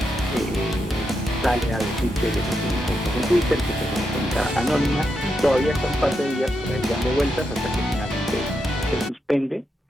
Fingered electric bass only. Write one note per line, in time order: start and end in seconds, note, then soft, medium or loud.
0.01 0.18 C#1 loud
0.19 0.36 B0 medium
0.38 0.54 B0 medium
0.55 0.72 A1 loud
0.73 0.90 B0 medium
0.91 1.07 D1 medium
1.09 1.26 B0 medium
1.26 1.43 E1 medium
1.44 1.61 B0 loud
1.62 1.79 B0 medium
1.81 1.98 C#1 loud
1.98 2.15 B0 medium
2.16 2.33 A1 loud
2.34 2.51 D1 loud
2.53 2.69 A1 medium
2.70 2.87 B0 medium
2.88 3.05 A1 loud
3.06 3.23 C#1 medium
3.25 3.41 D1 medium
3.42 3.59 E1 medium
3.60 3.93 D1 medium
3.96 4.29 B0 loud
4.32 4.49 B0 loud
4.50 4.67 B0 medium
4.68 4.85 E1 medium
4.85 5.02 B1 medium
5.03 5.20 B0 medium
5.23 5.39 G1 medium
5.41 5.57 B0 medium
5.58 5.75 B0 medium
5.75 5.92 G1 loud
5.94 6.11 B0 loud
6.66 6.83 B0 medium
6.83 7.00 B0 medium
7.02 7.19 E1 medium
7.20 7.37 B0 loud
7.38 7.55 B0 medium
7.56 7.73 E1 medium
7.74 7.91 B1 loud
7.92 8.09 B0 medium
8.10 8.27 G1 loud
8.28 8.45 B0 medium
8.47 8.63 B0 medium
8.65 8.81 G1 loud
8.83 9.00 B0 loud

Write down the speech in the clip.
eh, sale a decir que ellos no tienen cuentas en Twitter, que esa es una cuenta anónima. Todavía está un par de días por ahí dando vueltas hasta que finalmente se suspende.